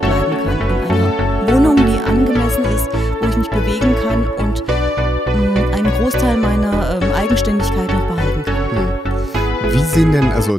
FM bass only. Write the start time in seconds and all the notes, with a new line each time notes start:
0.03 F#1
0.46 F#1
0.61 F#1
0.90 F#2
1.19 F#1
1.48 A1
1.77 F#1
2.06 F#1
2.35 A1
2.64 A1
2.94 A1
3.23 A1
3.52 A1
3.81 A1
4.10 A1
4.39 A1
4.68 B1
4.97 B1
5.26 B1
5.56 B1
5.85 B1
6.14 B1
6.43 B1
6.72 E1
7.01 F#1
7.30 F#1
7.59 F#1
7.89 F#1
8.18 F#1
8.47 F#1
8.76 F#1
9.05 F#1
9.34 G#1
9.64 G#1
9.93 G#1
10.22 G#1